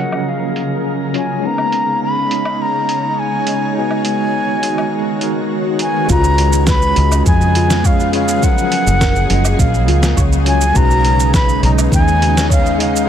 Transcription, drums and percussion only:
0.12 low woodblock
0.56 closed hi-hat
1.14 closed hi-hat
1.58 low woodblock
1.72 closed hi-hat
2.31 closed hi-hat
2.45 low woodblock
2.89 closed hi-hat
3.47 closed hi-hat
3.91 low woodblock
4.05 closed hi-hat
4.63 closed hi-hat
4.78 low woodblock
5.21 closed hi-hat
5.79 closed hi-hat
6.09 kick, shaker
6.24 shaker
6.38 closed hi-hat
6.53 shaker
6.67 kick, snare, shaker
6.82 shaker
6.96 closed hi-hat
7.12 low woodblock, shaker
7.26 kick, shaker
7.41 shaker
7.55 closed hi-hat
7.70 snare, shaker
7.84 kick, shaker
8.00 shaker
8.13 closed hi-hat
8.28 shaker
8.43 kick, shaker
8.58 shaker
8.72 closed hi-hat
8.87 shaker
9.01 kick, snare, shaker
9.16 shaker
9.30 closed hi-hat
9.45 low woodblock, shaker
9.59 kick, shaker
9.74 shaker
9.88 closed hi-hat
10.03 snare, shaker
10.17 kick, shaker
10.32 shaker
10.46 closed hi-hat
10.61 shaker
10.75 kick, shaker
10.91 shaker
11.05 closed hi-hat
11.20 shaker
11.34 kick, snare, shaker
11.49 shaker
11.63 closed hi-hat
11.78 low woodblock, shaker
11.92 kick, shaker
12.08 shaker
12.22 closed hi-hat
12.37 snare, shaker
12.50 kick, shaker
12.66 shaker
12.80 closed hi-hat
12.96 shaker

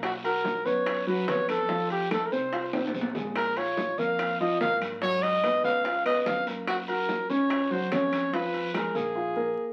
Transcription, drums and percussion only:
0.03 high bongo, high conga, high timbale, long guiro, claves
0.23 high bongo, high conga, high timbale
0.45 high bongo, high conga, short guiro
0.66 high conga, short guiro
0.86 high bongo, high conga, high timbale, long guiro, claves
1.07 high bongo, high conga
1.28 high bongo, low bongo, high timbale, low timbale, short guiro
1.49 high bongo, high conga, high timbale, short guiro, claves
1.69 high bongo, high conga, long guiro
1.90 high bongo, high conga, high timbale
2.11 high bongo, high conga, high timbale, short guiro, claves
2.32 high conga, short guiro
2.53 high bongo, high conga, high timbale, long guiro
2.73 high bongo, high conga, high timbale, claves
2.87 low timbale
2.94 high conga, short guiro
3.01 low timbale
3.15 low bongo, low timbale, short guiro
3.36 high bongo, high conga, high timbale, long guiro, claves
3.57 high bongo, high conga, high timbale
3.77 high bongo, high conga, short guiro
3.98 high conga, short guiro
4.19 high bongo, high conga, high timbale, long guiro, claves
4.40 high bongo
4.61 high bongo, low bongo, high timbale, short guiro
4.81 high bongo, high conga, high timbale, short guiro, claves
5.02 high bongo, high conga, long guiro
5.23 high bongo, high conga, high timbale
5.43 high bongo, high conga, high timbale, short guiro, claves
5.64 high conga, short guiro
5.85 high bongo, high conga, high timbale, long guiro
6.05 high conga, high timbale, claves
6.26 high bongo, low bongo, high conga, short guiro
6.47 high bongo, high timbale, short guiro
6.67 high bongo, high conga, high timbale, long guiro, claves
6.88 high bongo, high conga, high timbale
7.09 high bongo, high conga, short guiro
7.30 high conga, short guiro
7.50 high bongo, high conga, high timbale, long guiro, claves
7.71 high bongo
7.92 high bongo, low bongo, high timbale, low timbale, short guiro
8.12 high bongo, high conga, high timbale, short guiro, claves
8.34 high bongo, long guiro
8.53 high bongo, high conga, high timbale
8.74 high bongo, high conga, high timbale, short guiro, claves
8.95 high conga, short guiro

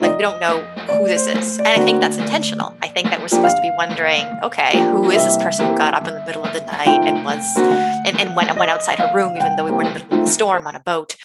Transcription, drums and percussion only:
0.06 brush sweep, kick
0.48 snare, hi-hat pedal
0.76 snare
0.91 brush sweep, kick
1.34 snare, hi-hat pedal
1.76 brush sweep, kick
2.19 snare, hi-hat pedal
2.61 brush sweep, kick
3.04 snare, hi-hat pedal
3.18 snare
3.32 snare
3.46 brush sweep, kick
3.89 snare, hi-hat pedal
4.17 snare
4.31 brush sweep, kick
4.74 snare, hi-hat pedal
5.02 snare
5.17 brush sweep, kick
5.59 snare, hi-hat pedal
6.01 brush sweep, kick
6.44 snare, hi-hat pedal
6.72 snare
6.86 brush sweep, kick
7.01 snare
7.15 snare
7.28 snare, hi-hat pedal
7.56 snare
7.71 brush sweep, kick
8.13 snare, hi-hat pedal
8.41 snare
8.56 brush sweep, kick
8.98 snare, hi-hat pedal
9.40 brush sweep, kick
9.83 snare, hi-hat pedal
10.11 snare
10.25 brush sweep, kick, snare

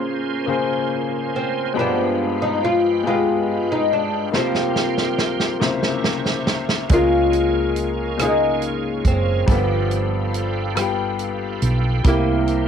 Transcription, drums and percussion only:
4.34 snare
4.55 snare
4.76 snare
4.98 snare
5.18 snare
5.40 snare
5.61 snare
5.83 snare
6.04 snare
6.26 snare
6.47 snare
6.69 snare
6.89 kick, closed hi-hat
7.33 closed hi-hat
7.76 closed hi-hat
8.19 cross-stick, closed hi-hat
8.62 closed hi-hat
9.05 kick, closed hi-hat
9.47 kick, closed hi-hat
9.91 closed hi-hat
10.34 closed hi-hat
10.77 cross-stick, closed hi-hat
11.19 closed hi-hat
11.62 closed hi-hat
12.04 kick, closed hi-hat
12.48 closed hi-hat

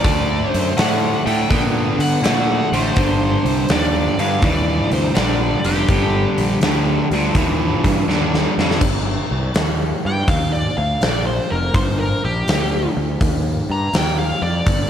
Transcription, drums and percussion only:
0.04 kick, open hi-hat
0.54 open hi-hat
0.78 snare, open hi-hat
1.27 open hi-hat
1.50 kick, open hi-hat
2.00 open hi-hat
2.24 snare, open hi-hat
2.73 open hi-hat
2.96 kick, open hi-hat
3.46 open hi-hat
3.69 snare, open hi-hat
4.19 open hi-hat
4.42 kick, open hi-hat
4.91 open hi-hat
5.15 snare, open hi-hat
5.64 open hi-hat
5.88 kick, open hi-hat
6.38 open hi-hat
6.61 snare, open hi-hat
7.11 open hi-hat
7.35 kick, open hi-hat
7.84 kick, open hi-hat
8.10 snare
8.34 snare
8.59 snare
8.71 snare
8.81 kick, crash
9.54 snare, open hi-hat
10.28 kick, open hi-hat
11.01 snare, open hi-hat
11.74 kick, open hi-hat
12.48 snare, open hi-hat
13.21 kick, open hi-hat
13.93 snare, open hi-hat
14.66 kick, open hi-hat

